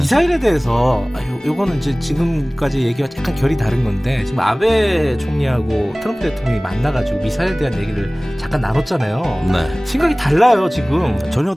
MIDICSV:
0, 0, Header, 1, 4, 480
1, 0, Start_track
1, 0, Key_signature, 1, "major"
1, 0, Tempo, 505476
1, 132, Time_signature, 3, 2, 24, 8
1, 10800, End_track
2, 0, Start_track
2, 0, Title_t, "Resonator guitar played with a steel bar"
2, 0, Program_c, 0, 25
2, 5413, Note_on_c, 0, 74, 81
2, 5478, Note_off_c, 0, 74, 0
2, 5648, Note_on_c, 0, 76, 86
2, 5896, Note_on_c, 0, 74, 88
2, 5897, Note_off_c, 0, 76, 0
2, 6134, Note_on_c, 0, 76, 93
2, 6141, Note_off_c, 0, 74, 0
2, 6611, Note_on_c, 0, 74, 89
2, 6628, Note_off_c, 0, 76, 0
2, 7058, Note_off_c, 0, 74, 0
2, 7095, Note_on_c, 0, 71, 79
2, 7565, Note_off_c, 0, 71, 0
2, 7576, Note_on_c, 0, 71, 66
2, 8021, Note_off_c, 0, 71, 0
2, 8303, Note_on_c, 0, 76, 76
2, 8367, Note_off_c, 0, 76, 0
2, 8547, Note_on_c, 0, 79, 93
2, 8771, Note_off_c, 0, 79, 0
2, 8774, Note_on_c, 0, 78, 94
2, 8997, Note_off_c, 0, 78, 0
2, 9015, Note_on_c, 0, 79, 92
2, 9376, Note_off_c, 0, 79, 0
2, 9376, Note_on_c, 0, 78, 92
2, 9489, Note_off_c, 0, 78, 0
2, 9493, Note_on_c, 0, 78, 92
2, 9969, Note_on_c, 0, 74, 83
2, 9988, Note_off_c, 0, 78, 0
2, 10432, Note_off_c, 0, 74, 0
2, 10443, Note_on_c, 0, 74, 63
2, 10800, Note_off_c, 0, 74, 0
2, 10800, End_track
3, 0, Start_track
3, 0, Title_t, "Steel-string acoustic guitar"
3, 0, Program_c, 1, 25
3, 126, Note_on_c, 1, 55, 74
3, 137, Note_on_c, 1, 59, 72
3, 142, Note_on_c, 1, 62, 68
3, 147, Note_on_c, 1, 69, 75
3, 602, Note_off_c, 1, 55, 0
3, 605, Note_on_c, 1, 55, 59
3, 612, Note_off_c, 1, 59, 0
3, 613, Note_off_c, 1, 62, 0
3, 615, Note_on_c, 1, 59, 60
3, 619, Note_off_c, 1, 69, 0
3, 625, Note_on_c, 1, 62, 62
3, 632, Note_on_c, 1, 69, 68
3, 836, Note_off_c, 1, 69, 0
3, 848, Note_on_c, 1, 69, 47
3, 849, Note_off_c, 1, 55, 0
3, 853, Note_off_c, 1, 62, 0
3, 854, Note_off_c, 1, 59, 0
3, 865, Note_on_c, 1, 62, 42
3, 877, Note_on_c, 1, 59, 42
3, 1087, Note_on_c, 1, 55, 57
3, 1088, Note_off_c, 1, 59, 0
3, 1090, Note_off_c, 1, 69, 0
3, 1093, Note_off_c, 1, 62, 0
3, 1099, Note_on_c, 1, 59, 51
3, 1104, Note_on_c, 1, 62, 50
3, 1115, Note_on_c, 1, 69, 62
3, 1319, Note_off_c, 1, 69, 0
3, 1330, Note_off_c, 1, 55, 0
3, 1330, Note_on_c, 1, 69, 48
3, 1336, Note_off_c, 1, 59, 0
3, 1336, Note_off_c, 1, 62, 0
3, 1347, Note_on_c, 1, 62, 42
3, 1361, Note_on_c, 1, 59, 41
3, 1572, Note_off_c, 1, 69, 0
3, 1572, Note_on_c, 1, 40, 68
3, 1578, Note_on_c, 1, 47, 69
3, 1580, Note_off_c, 1, 62, 0
3, 1582, Note_off_c, 1, 59, 0
3, 1584, Note_on_c, 1, 52, 65
3, 1585, Note_on_c, 1, 55, 80
3, 1592, Note_on_c, 1, 64, 83
3, 1593, Note_on_c, 1, 67, 80
3, 2034, Note_off_c, 1, 52, 0
3, 2045, Note_on_c, 1, 52, 69
3, 2052, Note_off_c, 1, 40, 0
3, 2054, Note_off_c, 1, 55, 0
3, 2055, Note_off_c, 1, 47, 0
3, 2055, Note_off_c, 1, 64, 0
3, 2058, Note_on_c, 1, 55, 67
3, 2066, Note_on_c, 1, 64, 71
3, 2071, Note_off_c, 1, 67, 0
3, 2074, Note_on_c, 1, 67, 65
3, 2519, Note_off_c, 1, 52, 0
3, 2528, Note_off_c, 1, 55, 0
3, 2530, Note_on_c, 1, 52, 53
3, 2537, Note_off_c, 1, 64, 0
3, 2539, Note_on_c, 1, 55, 51
3, 2544, Note_off_c, 1, 67, 0
3, 2549, Note_on_c, 1, 64, 61
3, 2557, Note_on_c, 1, 67, 60
3, 2757, Note_off_c, 1, 67, 0
3, 2769, Note_off_c, 1, 64, 0
3, 2769, Note_on_c, 1, 67, 44
3, 2772, Note_off_c, 1, 52, 0
3, 2776, Note_off_c, 1, 55, 0
3, 2781, Note_on_c, 1, 64, 47
3, 2789, Note_on_c, 1, 55, 39
3, 2797, Note_on_c, 1, 52, 41
3, 3003, Note_off_c, 1, 55, 0
3, 3005, Note_on_c, 1, 43, 70
3, 3009, Note_on_c, 1, 50, 64
3, 3010, Note_off_c, 1, 52, 0
3, 3011, Note_off_c, 1, 67, 0
3, 3014, Note_on_c, 1, 55, 68
3, 3017, Note_off_c, 1, 64, 0
3, 3017, Note_on_c, 1, 59, 75
3, 3024, Note_on_c, 1, 62, 62
3, 3024, Note_on_c, 1, 67, 75
3, 3475, Note_off_c, 1, 55, 0
3, 3485, Note_off_c, 1, 59, 0
3, 3487, Note_on_c, 1, 55, 67
3, 3489, Note_off_c, 1, 43, 0
3, 3491, Note_off_c, 1, 50, 0
3, 3496, Note_on_c, 1, 59, 65
3, 3499, Note_off_c, 1, 67, 0
3, 3504, Note_off_c, 1, 62, 0
3, 3508, Note_on_c, 1, 62, 67
3, 3515, Note_on_c, 1, 67, 68
3, 3953, Note_off_c, 1, 55, 0
3, 3965, Note_off_c, 1, 59, 0
3, 3965, Note_on_c, 1, 55, 52
3, 3976, Note_on_c, 1, 59, 55
3, 3981, Note_off_c, 1, 62, 0
3, 3984, Note_off_c, 1, 67, 0
3, 3985, Note_on_c, 1, 62, 55
3, 3996, Note_on_c, 1, 67, 68
3, 4442, Note_off_c, 1, 55, 0
3, 4446, Note_on_c, 1, 50, 70
3, 4448, Note_off_c, 1, 59, 0
3, 4452, Note_on_c, 1, 57, 72
3, 4455, Note_off_c, 1, 62, 0
3, 4459, Note_on_c, 1, 62, 75
3, 4463, Note_off_c, 1, 67, 0
3, 4467, Note_on_c, 1, 66, 78
3, 4916, Note_off_c, 1, 50, 0
3, 4924, Note_off_c, 1, 57, 0
3, 4927, Note_on_c, 1, 50, 61
3, 4932, Note_off_c, 1, 62, 0
3, 4936, Note_on_c, 1, 57, 66
3, 4940, Note_off_c, 1, 66, 0
3, 4944, Note_on_c, 1, 62, 63
3, 4956, Note_on_c, 1, 66, 61
3, 5393, Note_off_c, 1, 50, 0
3, 5405, Note_off_c, 1, 57, 0
3, 5405, Note_on_c, 1, 50, 56
3, 5413, Note_off_c, 1, 62, 0
3, 5416, Note_on_c, 1, 57, 54
3, 5421, Note_off_c, 1, 66, 0
3, 5425, Note_on_c, 1, 62, 59
3, 5432, Note_on_c, 1, 66, 57
3, 5641, Note_off_c, 1, 66, 0
3, 5649, Note_off_c, 1, 50, 0
3, 5653, Note_on_c, 1, 66, 49
3, 5655, Note_off_c, 1, 57, 0
3, 5657, Note_off_c, 1, 62, 0
3, 5668, Note_on_c, 1, 62, 48
3, 5679, Note_on_c, 1, 57, 39
3, 5892, Note_on_c, 1, 55, 68
3, 5893, Note_off_c, 1, 57, 0
3, 5893, Note_off_c, 1, 62, 0
3, 5893, Note_off_c, 1, 66, 0
3, 5897, Note_on_c, 1, 59, 64
3, 5904, Note_on_c, 1, 62, 65
3, 5911, Note_on_c, 1, 69, 63
3, 6359, Note_off_c, 1, 55, 0
3, 6363, Note_on_c, 1, 55, 62
3, 6370, Note_off_c, 1, 59, 0
3, 6372, Note_off_c, 1, 62, 0
3, 6374, Note_on_c, 1, 59, 67
3, 6382, Note_off_c, 1, 69, 0
3, 6384, Note_on_c, 1, 62, 66
3, 6392, Note_on_c, 1, 69, 65
3, 6595, Note_off_c, 1, 69, 0
3, 6607, Note_on_c, 1, 69, 45
3, 6608, Note_off_c, 1, 55, 0
3, 6611, Note_off_c, 1, 62, 0
3, 6613, Note_off_c, 1, 59, 0
3, 6622, Note_on_c, 1, 62, 41
3, 6635, Note_on_c, 1, 59, 39
3, 6842, Note_on_c, 1, 55, 56
3, 6845, Note_off_c, 1, 59, 0
3, 6850, Note_off_c, 1, 69, 0
3, 6852, Note_off_c, 1, 62, 0
3, 6856, Note_on_c, 1, 59, 52
3, 6863, Note_on_c, 1, 62, 50
3, 6872, Note_on_c, 1, 69, 52
3, 7071, Note_off_c, 1, 69, 0
3, 7082, Note_on_c, 1, 69, 44
3, 7088, Note_off_c, 1, 55, 0
3, 7090, Note_off_c, 1, 62, 0
3, 7095, Note_off_c, 1, 59, 0
3, 7101, Note_on_c, 1, 62, 38
3, 7112, Note_on_c, 1, 59, 36
3, 7325, Note_on_c, 1, 40, 65
3, 7328, Note_off_c, 1, 69, 0
3, 7329, Note_on_c, 1, 47, 71
3, 7331, Note_off_c, 1, 59, 0
3, 7332, Note_on_c, 1, 52, 68
3, 7335, Note_on_c, 1, 55, 78
3, 7337, Note_off_c, 1, 62, 0
3, 7342, Note_on_c, 1, 64, 72
3, 7343, Note_on_c, 1, 67, 68
3, 7791, Note_off_c, 1, 52, 0
3, 7802, Note_on_c, 1, 52, 63
3, 7809, Note_off_c, 1, 40, 0
3, 7810, Note_off_c, 1, 55, 0
3, 7811, Note_off_c, 1, 47, 0
3, 7811, Note_off_c, 1, 64, 0
3, 7813, Note_on_c, 1, 55, 64
3, 7822, Note_on_c, 1, 64, 58
3, 7827, Note_off_c, 1, 67, 0
3, 7830, Note_on_c, 1, 67, 65
3, 8274, Note_off_c, 1, 52, 0
3, 8285, Note_on_c, 1, 52, 49
3, 8288, Note_off_c, 1, 55, 0
3, 8298, Note_off_c, 1, 64, 0
3, 8300, Note_on_c, 1, 55, 52
3, 8302, Note_off_c, 1, 67, 0
3, 8309, Note_on_c, 1, 64, 63
3, 8315, Note_on_c, 1, 67, 63
3, 8762, Note_off_c, 1, 55, 0
3, 8767, Note_on_c, 1, 43, 64
3, 8769, Note_off_c, 1, 52, 0
3, 8771, Note_on_c, 1, 50, 62
3, 8774, Note_off_c, 1, 67, 0
3, 8774, Note_on_c, 1, 55, 67
3, 8779, Note_on_c, 1, 59, 61
3, 8781, Note_off_c, 1, 64, 0
3, 8784, Note_on_c, 1, 62, 73
3, 8786, Note_on_c, 1, 67, 63
3, 9229, Note_off_c, 1, 55, 0
3, 9241, Note_on_c, 1, 55, 61
3, 9242, Note_off_c, 1, 59, 0
3, 9250, Note_off_c, 1, 43, 0
3, 9252, Note_off_c, 1, 50, 0
3, 9253, Note_on_c, 1, 59, 66
3, 9260, Note_off_c, 1, 67, 0
3, 9261, Note_off_c, 1, 62, 0
3, 9265, Note_on_c, 1, 62, 71
3, 9272, Note_on_c, 1, 67, 68
3, 9472, Note_off_c, 1, 67, 0
3, 9483, Note_on_c, 1, 67, 42
3, 9485, Note_off_c, 1, 62, 0
3, 9487, Note_off_c, 1, 55, 0
3, 9493, Note_off_c, 1, 59, 0
3, 9497, Note_on_c, 1, 62, 40
3, 9505, Note_on_c, 1, 59, 39
3, 9515, Note_on_c, 1, 55, 39
3, 9713, Note_off_c, 1, 55, 0
3, 9724, Note_off_c, 1, 59, 0
3, 9725, Note_on_c, 1, 55, 57
3, 9728, Note_off_c, 1, 67, 0
3, 9732, Note_off_c, 1, 62, 0
3, 9735, Note_on_c, 1, 59, 51
3, 9743, Note_on_c, 1, 62, 54
3, 9752, Note_on_c, 1, 67, 60
3, 9948, Note_off_c, 1, 67, 0
3, 9958, Note_off_c, 1, 62, 0
3, 9959, Note_on_c, 1, 67, 43
3, 9967, Note_off_c, 1, 59, 0
3, 9969, Note_off_c, 1, 55, 0
3, 9969, Note_on_c, 1, 62, 47
3, 9978, Note_on_c, 1, 59, 41
3, 9986, Note_on_c, 1, 55, 39
3, 10198, Note_on_c, 1, 50, 74
3, 10200, Note_off_c, 1, 55, 0
3, 10203, Note_off_c, 1, 62, 0
3, 10204, Note_on_c, 1, 54, 65
3, 10207, Note_off_c, 1, 59, 0
3, 10207, Note_off_c, 1, 67, 0
3, 10211, Note_on_c, 1, 57, 69
3, 10214, Note_on_c, 1, 62, 76
3, 10219, Note_on_c, 1, 66, 68
3, 10666, Note_off_c, 1, 54, 0
3, 10678, Note_on_c, 1, 54, 57
3, 10680, Note_off_c, 1, 57, 0
3, 10686, Note_off_c, 1, 50, 0
3, 10691, Note_on_c, 1, 57, 59
3, 10693, Note_off_c, 1, 62, 0
3, 10697, Note_off_c, 1, 66, 0
3, 10697, Note_on_c, 1, 62, 65
3, 10707, Note_on_c, 1, 66, 67
3, 10800, Note_off_c, 1, 54, 0
3, 10800, Note_off_c, 1, 57, 0
3, 10800, Note_off_c, 1, 62, 0
3, 10800, Note_off_c, 1, 66, 0
3, 10800, End_track
4, 0, Start_track
4, 0, Title_t, "Sub bass"
4, 0, Program_c, 2, 38
4, 134, Note_on_c, 2, 31, 73
4, 1195, Note_off_c, 2, 31, 0
4, 1572, Note_on_c, 2, 28, 77
4, 2634, Note_off_c, 2, 28, 0
4, 3013, Note_on_c, 2, 31, 80
4, 4074, Note_off_c, 2, 31, 0
4, 4452, Note_on_c, 2, 38, 79
4, 5513, Note_off_c, 2, 38, 0
4, 5893, Note_on_c, 2, 31, 77
4, 6247, Note_off_c, 2, 31, 0
4, 6375, Note_on_c, 2, 31, 91
4, 6782, Note_off_c, 2, 31, 0
4, 6848, Note_on_c, 2, 30, 72
4, 7258, Note_off_c, 2, 30, 0
4, 7331, Note_on_c, 2, 28, 80
4, 8393, Note_off_c, 2, 28, 0
4, 8772, Note_on_c, 2, 31, 82
4, 9834, Note_off_c, 2, 31, 0
4, 10212, Note_on_c, 2, 38, 79
4, 10800, Note_off_c, 2, 38, 0
4, 10800, End_track
0, 0, End_of_file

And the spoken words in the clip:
미사일에 대해서 아, 요, 요거는 이제 지금까지 얘기가 약간 결이 다른 건데 지금 아베 총리하고 트럼프 대통령이 만나가지고 미사일에 대한 얘기를 잠깐 나눴잖아요. 네. 생각이 달라요 지금. 전혀